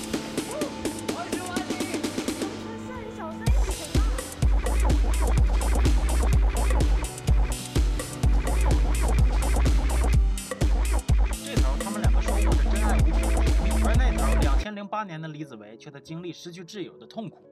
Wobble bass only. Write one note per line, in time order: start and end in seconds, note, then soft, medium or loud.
3.47 3.69 A1 loud
4.42 4.65 A1 loud
4.66 5.01 A1 loud
5.04 5.25 A1 loud
5.27 5.73 A1 loud
5.75 6.21 A#1 loud
6.23 6.31 A1 loud
6.33 6.55 A1 medium
6.57 6.79 A1 medium
6.80 7.03 A1 loud
7.28 7.50 A1 loud
8.23 8.45 A1 medium
8.47 8.82 A1 loud
8.85 9.06 A1 loud
9.08 9.54 A1 loud
9.56 10.01 A#1 loud
10.04 10.12 A1 medium
10.61 10.73 A1 loud
10.75 10.97 A1 loud
11.09 11.31 A1 loud
12.04 12.26 A1 loud
12.28 12.63 A1 loud
12.65 12.87 A1 loud
12.89 13.35 A1 loud
13.37 13.82 A#1 loud
13.85 13.93 A1 loud
13.95 14.17 A1 loud
14.19 14.41 A1 loud
14.42 14.64 A1 loud